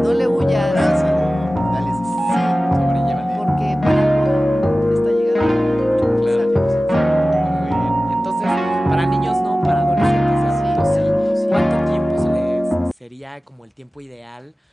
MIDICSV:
0, 0, Header, 1, 4, 480
1, 0, Start_track
1, 0, Tempo, 769231
1, 485, Time_signature, 4, 2, 24, 8
1, 8058, End_track
2, 0, Start_track
2, 0, Title_t, "Vibraphone"
2, 0, Program_c, 0, 11
2, 0, Note_on_c, 0, 70, 85
2, 259, Note_off_c, 0, 70, 0
2, 261, Note_on_c, 0, 73, 98
2, 465, Note_off_c, 0, 73, 0
2, 470, Note_on_c, 0, 77, 73
2, 495, Note_off_c, 0, 77, 0
2, 497, Note_on_c, 0, 75, 103
2, 739, Note_off_c, 0, 75, 0
2, 739, Note_on_c, 0, 78, 91
2, 956, Note_off_c, 0, 78, 0
2, 979, Note_on_c, 0, 82, 102
2, 1319, Note_off_c, 0, 82, 0
2, 1327, Note_on_c, 0, 82, 79
2, 1358, Note_off_c, 0, 82, 0
2, 1361, Note_on_c, 0, 80, 96
2, 1444, Note_off_c, 0, 80, 0
2, 1459, Note_on_c, 0, 78, 97
2, 1699, Note_off_c, 0, 78, 0
2, 1701, Note_on_c, 0, 77, 91
2, 1936, Note_on_c, 0, 78, 104
2, 1940, Note_off_c, 0, 77, 0
2, 2412, Note_on_c, 0, 75, 99
2, 2425, Note_off_c, 0, 78, 0
2, 2632, Note_off_c, 0, 75, 0
2, 2656, Note_on_c, 0, 73, 87
2, 2891, Note_on_c, 0, 70, 94
2, 2898, Note_off_c, 0, 73, 0
2, 3612, Note_on_c, 0, 72, 85
2, 3630, Note_off_c, 0, 70, 0
2, 3759, Note_off_c, 0, 72, 0
2, 3760, Note_on_c, 0, 70, 99
2, 4067, Note_off_c, 0, 70, 0
2, 4094, Note_on_c, 0, 73, 96
2, 4333, Note_on_c, 0, 75, 98
2, 4337, Note_off_c, 0, 73, 0
2, 4572, Note_on_c, 0, 78, 99
2, 4576, Note_off_c, 0, 75, 0
2, 4816, Note_off_c, 0, 78, 0
2, 4816, Note_on_c, 0, 82, 105
2, 5296, Note_on_c, 0, 80, 89
2, 5305, Note_off_c, 0, 82, 0
2, 5777, Note_on_c, 0, 78, 88
2, 5785, Note_off_c, 0, 80, 0
2, 6019, Note_off_c, 0, 78, 0
2, 6022, Note_on_c, 0, 77, 104
2, 6741, Note_on_c, 0, 73, 88
2, 6755, Note_off_c, 0, 77, 0
2, 7220, Note_on_c, 0, 75, 76
2, 7228, Note_off_c, 0, 73, 0
2, 7908, Note_off_c, 0, 75, 0
2, 8058, End_track
3, 0, Start_track
3, 0, Title_t, "Synth keys"
3, 0, Program_c, 1, 88
3, 0, Control_c, 1, 64, 127
3, 0, Note_on_c, 1, 53, 52
3, 0, Note_on_c, 1, 54, 64
3, 0, Note_on_c, 1, 58, 53
3, 0, Note_on_c, 1, 61, 60
3, 0, Note_on_c, 1, 63, 70
3, 0, Note_on_c, 1, 65, 85
3, 441, Note_off_c, 1, 58, 0
3, 449, Note_off_c, 1, 61, 0
3, 454, Note_off_c, 1, 54, 0
3, 456, Note_off_c, 1, 63, 0
3, 462, Note_on_c, 1, 54, 79
3, 478, Note_on_c, 1, 58, 72
3, 494, Control_c, 1, 64, 0
3, 494, Note_on_c, 1, 61, 70
3, 499, Note_off_c, 1, 53, 0
3, 500, Note_off_c, 1, 65, 0
3, 507, Note_on_c, 1, 63, 71
3, 546, Note_off_c, 1, 63, 0
3, 549, Note_on_c, 1, 53, 79
3, 610, Control_c, 1, 64, 127
3, 1378, Note_off_c, 1, 54, 0
3, 1386, Note_off_c, 1, 58, 0
3, 1394, Note_off_c, 1, 61, 0
3, 1421, Note_off_c, 1, 53, 0
3, 1430, Note_on_c, 1, 54, 70
3, 1443, Note_on_c, 1, 58, 67
3, 1458, Note_on_c, 1, 61, 68
3, 1472, Note_on_c, 1, 53, 84
3, 2341, Note_off_c, 1, 54, 0
3, 2348, Note_off_c, 1, 58, 0
3, 2355, Note_off_c, 1, 61, 0
3, 2363, Note_off_c, 1, 53, 0
3, 2387, Note_on_c, 1, 56, 77
3, 2401, Note_on_c, 1, 58, 71
3, 2413, Control_c, 1, 64, 0
3, 2416, Note_on_c, 1, 63, 70
3, 2431, Note_on_c, 1, 65, 91
3, 2536, Control_c, 1, 64, 127
3, 3300, Note_off_c, 1, 56, 0
3, 3307, Note_off_c, 1, 58, 0
3, 3315, Note_off_c, 1, 63, 0
3, 3322, Note_off_c, 1, 65, 0
3, 3340, Note_on_c, 1, 56, 77
3, 3356, Note_on_c, 1, 60, 66
3, 3372, Note_on_c, 1, 63, 71
3, 3375, Control_c, 1, 64, 0
3, 3386, Note_on_c, 1, 64, 66
3, 3425, Note_off_c, 1, 64, 0
3, 3426, Note_on_c, 1, 65, 75
3, 3472, Control_c, 1, 64, 127
3, 4256, Note_off_c, 1, 56, 0
3, 4265, Note_off_c, 1, 60, 0
3, 4272, Note_off_c, 1, 63, 0
3, 4299, Note_off_c, 1, 65, 0
3, 4300, Note_on_c, 1, 54, 76
3, 4316, Note_on_c, 1, 58, 72
3, 4332, Note_on_c, 1, 61, 72
3, 4335, Control_c, 1, 64, 0
3, 4347, Note_on_c, 1, 53, 81
3, 4439, Control_c, 1, 64, 127
3, 5216, Note_off_c, 1, 54, 0
3, 5225, Note_off_c, 1, 58, 0
3, 5232, Note_off_c, 1, 61, 0
3, 5240, Note_off_c, 1, 53, 0
3, 5263, Note_on_c, 1, 54, 75
3, 5278, Note_on_c, 1, 58, 66
3, 5294, Note_on_c, 1, 61, 67
3, 5309, Note_on_c, 1, 65, 65
3, 5347, Note_off_c, 1, 65, 0
3, 5348, Note_on_c, 1, 66, 81
3, 6178, Note_off_c, 1, 54, 0
3, 6185, Note_off_c, 1, 58, 0
3, 6194, Note_off_c, 1, 61, 0
3, 6221, Note_off_c, 1, 66, 0
3, 6222, Note_on_c, 1, 56, 72
3, 6237, Note_on_c, 1, 58, 68
3, 6252, Note_on_c, 1, 63, 78
3, 6255, Control_c, 1, 64, 0
3, 6266, Note_on_c, 1, 65, 90
3, 6354, Control_c, 1, 64, 127
3, 7137, Note_off_c, 1, 56, 0
3, 7145, Note_off_c, 1, 58, 0
3, 7153, Note_off_c, 1, 63, 0
3, 7160, Note_off_c, 1, 65, 0
3, 7186, Note_on_c, 1, 54, 73
3, 7202, Note_on_c, 1, 58, 69
3, 7213, Control_c, 1, 64, 0
3, 7216, Note_on_c, 1, 61, 63
3, 7230, Note_on_c, 1, 65, 77
3, 7308, Control_c, 1, 64, 127
3, 8058, Note_off_c, 1, 54, 0
3, 8058, Note_off_c, 1, 58, 0
3, 8058, Note_off_c, 1, 61, 0
3, 8058, Note_off_c, 1, 65, 0
3, 8058, End_track
4, 0, Start_track
4, 0, Title_t, "Grand piano"
4, 0, Program_c, 2, 0
4, 249, Note_on_c, 2, 37, 79
4, 374, Note_off_c, 2, 37, 0
4, 488, Note_on_c, 2, 39, 108
4, 903, Note_off_c, 2, 39, 0
4, 968, Note_on_c, 2, 34, 83
4, 1175, Note_off_c, 2, 34, 0
4, 1692, Note_on_c, 2, 37, 84
4, 1897, Note_off_c, 2, 37, 0
4, 2172, Note_on_c, 2, 38, 90
4, 2377, Note_off_c, 2, 38, 0
4, 2410, Note_on_c, 2, 37, 107
4, 2824, Note_off_c, 2, 37, 0
4, 2889, Note_on_c, 2, 32, 92
4, 3095, Note_off_c, 2, 32, 0
4, 3370, Note_on_c, 2, 34, 92
4, 3703, Note_off_c, 2, 34, 0
4, 3753, Note_on_c, 2, 34, 85
4, 3834, Note_off_c, 2, 34, 0
4, 4091, Note_on_c, 2, 36, 90
4, 4215, Note_off_c, 2, 36, 0
4, 4328, Note_on_c, 2, 39, 108
4, 4743, Note_off_c, 2, 39, 0
4, 4807, Note_on_c, 2, 34, 88
4, 5015, Note_off_c, 2, 34, 0
4, 5527, Note_on_c, 2, 37, 87
4, 5734, Note_off_c, 2, 37, 0
4, 6007, Note_on_c, 2, 38, 90
4, 6215, Note_off_c, 2, 38, 0
4, 6248, Note_on_c, 2, 37, 113
4, 6663, Note_off_c, 2, 37, 0
4, 6726, Note_on_c, 2, 32, 89
4, 6934, Note_off_c, 2, 32, 0
4, 7212, Note_on_c, 2, 39, 93
4, 7544, Note_off_c, 2, 39, 0
4, 7598, Note_on_c, 2, 39, 82
4, 7676, Note_off_c, 2, 39, 0
4, 7930, Note_on_c, 2, 41, 80
4, 8055, Note_off_c, 2, 41, 0
4, 8058, End_track
0, 0, End_of_file